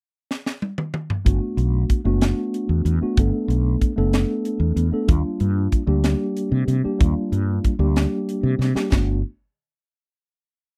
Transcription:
0.31 snare
0.46 snare
0.62 high tom
0.78 mid tom
0.94 mid tom
1.10 floor tom
1.25 fretless electric bass G1, tine electric piano A3 B3 D4 F#4, kick, closed hi-hat
1.57 fretless electric bass B1, closed hi-hat
1.90 kick, closed hi-hat
2.05 fretless electric bass F#1, tine electric piano A3 B3 D4 F#4
2.21 snare, closed hi-hat
2.54 closed hi-hat
2.69 fretless electric bass E2
2.85 fretless electric bass E2, closed hi-hat
3.01 tine electric piano A3 B3 D4 F#4, muted fretless electric bass stroke
3.17 fretless electric bass G1, tine electric piano A3 B3 D4 A4, kick, closed hi-hat
3.48 fretless electric bass B1, closed hi-hat
3.81 kick, closed hi-hat
3.96 fretless electric bass F#1, tine electric piano A3 B3 D4 A4
4.13 snare, closed hi-hat
4.45 closed hi-hat
4.60 fretless electric bass E2
4.76 fretless electric bass E2, closed hi-hat
4.91 tine electric piano A3 B3 D4 A4, muted fretless electric bass stroke
5.07 fretless electric bass D#2, tine electric piano G3 A#3 D4 F4, kick, closed hi-hat
5.40 fretless electric bass G2, closed hi-hat
5.72 kick, closed hi-hat
5.87 fretless electric bass D2, tine electric piano G3 A#3 D4 G4
6.04 snare, closed hi-hat
6.37 closed hi-hat
6.52 fretless electric bass C3
6.68 fretless electric bass C3, closed hi-hat
6.84 tine electric piano G3 A#3 D4 G4, muted fretless electric bass stroke
6.99 fretless electric bass D#2, tine electric piano G3 A#3 D4 F4, kick, closed hi-hat
7.32 fretless electric bass G2, closed hi-hat
7.64 kick, closed hi-hat
7.79 fretless electric bass D2, tine electric piano G3 A#3 D4 G4
7.96 snare, closed hi-hat
8.29 closed hi-hat
8.43 fretless electric bass C3
8.59 fretless electric bass C3, snare
8.74 tine electric piano G3 A#3 D4 G4, muted fretless electric bass stroke, snare
8.90 fretless electric bass G1, tine electric piano A3 B3 D4 F#4, kick, snare, crash

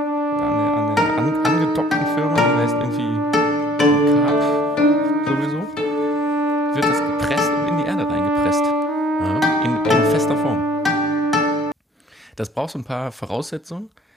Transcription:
0.04 trumpet D4
0.96 trumpet D#4, koto A#4
1.45 koto A4
1.90 trumpet D4, koto G4
2.35 koto A#2 A#4
2.86 trumpet D4
3.33 koto A4
3.79 koto D3 D5, trumpet D4
4.28 koto A3
4.77 koto D4, trumpet D#4
5.26 koto D#4
5.74 trumpet D4, koto A4
6.82 trumpet D4, koto A4
6.94 koto A#4
7.37 koto A4
7.85 trumpet D4
8.88 trumpet D#4
9.42 koto G4
9.85 koto A2, trumpet D4
9.90 koto A4
10.81 trumpet D4
10.85 koto G4
11.33 koto A4

